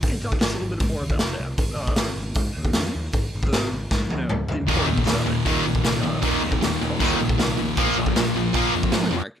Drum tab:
HH |o---o---o---o---|o---o---o---o---|o---o-----------|o---o---o---o---|
SD |----o-------o---|----o-------o---|----o---o-------|----o-------o---|
T1 |----------------|----------------|----------o-----|----------------|
T2 |----------------|----------------|------------o---|----------------|
FT |----------------|----------------|--------------o-|----------------|
BD |o--o----o--o----|o--o----o--o----|o--o----o-------|o--o----o--o----|

HH |o---o---o---o---|o---o---o---o---|
SD |----o-------o---|----o-------o---|
T1 |----------------|----------------|
T2 |----------------|----------------|
FT |----------------|----------------|
BD |o--o----o--o----|o--o----o--o----|